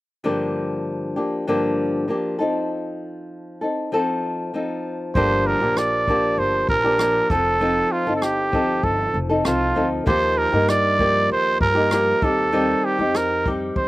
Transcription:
0.24 G2 D3 F3 A#3 D4 G4
1.16 F3 A#3 D4 G4
1.47 G2 D3 F3 A#3 D4 G4
2.08 F3 A#3 D4 G4
2.39 F3 C4 D#4 A4
3.61 C4 D#4 A4
3.92 F3 C4 D#4 A4
4.54 F3 C4 D#4 A4
5.15 G1 G2 D3 F3 A#3 D4 G4 C5, kick
5.47 A#4
5.61 A#1 F3 A#3 D4 G4
5.77 D5, cross-stick
6.08 F3 A#3 D4 G4, kick
6.38 G1 C5
6.69 A#1 A#4, kick
6.84 F3 A#3 D4 G4
6.99 F3 A#3 D4 G4, cross-stick
7.30 F1 F3 C4 D#4 A4, kick, cross-stick
7.60 F3 C4 D#4 A4
7.92 F4
8.07 G1 C4 D#4 A4
8.16 A4
8.22 G4, cross-stick
8.52 F3 C4 D#4 A4, kick
8.83 G1 A4, kick
9.14 F1
9.29 C4 D#4 A4
9.44 C2 F3 C4 D#4 F4 A4, cross-stick
9.75 D2 F3 C4 D#4 A4
10.06 D#2 D#3 F3 A#3 D#4 G4 C5, kick
10.38 A#4
10.52 G2 A#3 D#4 G4
10.69 D5, cross-stick
10.99 F3 A#3 D#4 G4, kick
11.29 D#2 C5
11.61 G2 A#4, kick
11.75 A#3 D#4 G4
11.91 F3 A#3 D#4 G4, cross-stick
12.22 D#2 G3 C4 D#4 G4 A4, kick
12.52 D#3 G3 C4 D#4 G4
12.85 G4
12.99 F2 C4 D#4 G4
13.15 A#4, cross-stick
13.45 G3 C4 D#4 G4, kick
13.76 F2 C5, kick

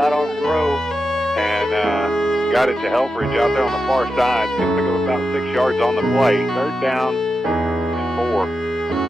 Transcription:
Already playing: G#3 C4 D#4
0.00 A4
0.44 E2 B4
0.91 C#5
1.37 B4
1.61 A4
1.83 G#3 C#4 E4 G#4
2.76 E4
3.20 C#2 G#3 C#4 E4 G#4
3.68 F#4
4.12 B4
4.58 F#2 F#3 C#4 E4 A4
5.06 G#4
5.54 A4
6.00 B2 F#3 B3 D#4 G#4
6.49 F#4
6.97 A4
7.44 E2 E3 B3 D#4 G#4
7.94 F#4
8.43 G#4
8.89 F#2 E3 A3 C#4 F#4

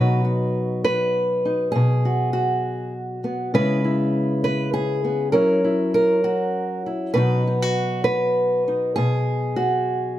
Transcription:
Already playing: B2 F#3 D#4 F#4 B4
0.25 F#4
0.84 B4
1.45 D#4
1.72 B2 G#4
2.05 F#4
2.33 F#4
3.24 B3
3.54 C#3 G#3 B3 E4 B4
3.84 E4
4.44 B4
4.74 G#4
5.04 B3
5.32 F#3 C#4 E4 A#4
5.64 E4
5.94 A#4
6.24 F#4
6.86 E4
7.14 B2 F#3 D#4 F#4 B4
7.47 D#4
7.62 F#4
8.04 B4
8.68 D#4
8.96 B2 G#4
9.56 F#4

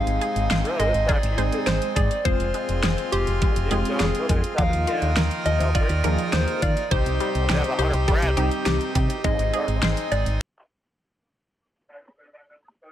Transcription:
Already playing: G#3 C4 D#4 G#4 F5
0.07 G#1, closed hi-hat
0.21 G#4, closed hi-hat
0.36 G#1, closed hi-hat
0.50 G#1 C5, snare, closed hi-hat
0.65 closed hi-hat
0.79 G#1 G#3 D#5, closed hi-hat
0.94 G#1, closed hi-hat
1.08 G#4 D5, kick, closed hi-hat
1.23 G#1, closed hi-hat
1.38 G#1 G#3 C4 D#4 G#4 C5, closed hi-hat
1.52 closed hi-hat
1.66 G#1 G#3 C5, snare, closed hi-hat
1.82 closed hi-hat
1.96 G#2 G#4 D5, kick, closed hi-hat
2.11 closed hi-hat
2.25 F1 G#3 C4 F4 G#4 C5, kick, closed hi-hat
2.40 F1, closed hi-hat
2.54 G#3, closed hi-hat
2.69 F1, closed hi-hat
2.83 F1 G#4, snare, closed hi-hat
2.98 closed hi-hat
3.12 F1 G4 C5, closed hi-hat
3.27 F1, closed hi-hat
3.42 G#3, kick, closed hi-hat
3.56 F1, closed hi-hat
3.71 F1 G#3 C4 F4 G#4, closed hi-hat
3.85 closed hi-hat
4.00 F1 G#4, snare, closed hi-hat
4.15 closed hi-hat
4.29 F2 G#3, kick, closed hi-hat
4.44 closed hi-hat
4.58 D#2 D#3 F3 A#3 D#4 F4 A#4 F5, kick, closed hi-hat
4.73 D#2, closed hi-hat
4.87 F4, closed hi-hat
5.02 D#2, closed hi-hat
5.16 D#2 A#4, snare, closed hi-hat
5.31 closed hi-hat
5.46 D#2 F3 D#5, closed hi-hat
5.60 D#2, closed hi-hat
5.75 F4 D5, kick, closed hi-hat
5.89 D#2, closed hi-hat
6.04 D#2 F3 A#3 D#4 G#4 A#4, closed hi-hat
6.19 closed hi-hat
6.33 D#2 F3 C5, snare, closed hi-hat
6.48 closed hi-hat
6.62 D#3 F4 D5, kick, closed hi-hat
6.77 closed hi-hat
6.91 C2 C3 G3 C4 D#4 G4 C5, kick, closed hi-hat
7.06 C2, closed hi-hat
7.20 G3, closed hi-hat
7.35 C2, closed hi-hat
7.49 C2 G4, snare, closed hi-hat
7.64 closed hi-hat
7.78 C2 G4 C5, closed hi-hat
7.93 C2, closed hi-hat
8.08 G3, kick, closed hi-hat
8.22 C2, closed hi-hat
8.37 C2 G3 C4 D#4 G4, closed hi-hat
8.51 closed hi-hat
8.66 C2 G4, snare, closed hi-hat
8.81 closed hi-hat
8.95 C3 G3, kick, closed hi-hat
9.10 closed hi-hat
9.24 G#1 G#3 C4 D#4 G#4 D#5, kick, closed hi-hat
9.39 G#1, closed hi-hat
9.53 G#4, closed hi-hat
9.68 G#1, closed hi-hat
9.82 G#1 C5, snare, closed hi-hat
9.97 closed hi-hat
10.12 G#1 G#3 D5, closed hi-hat
10.26 G#1, closed hi-hat

